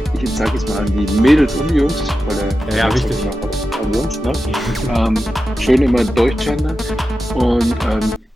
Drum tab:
HH |xxoxxxoxx-oxxxox|xxoxxxoxx-oxxxox|xxoxxxoxxxoxxxox|xxoxxxoxx-oxxxox|
CP |----x-------xx--|----x----x--x---|----x-------xx--|----x----x--x---|
BD |o---o---o---o---|o---o---o---o---|----------------|o---o---o---o---|

HH |xxoxxxoxx-oxxxox|
CP |----x-------xx--|
BD |o---o---o---o---|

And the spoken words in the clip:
ich sage es mal an die Mädels und die Jungs, weil der, ja, ja wichtig. Immer, an die Jungs, ne? ähm, schön immer durchgendern. Und ähm,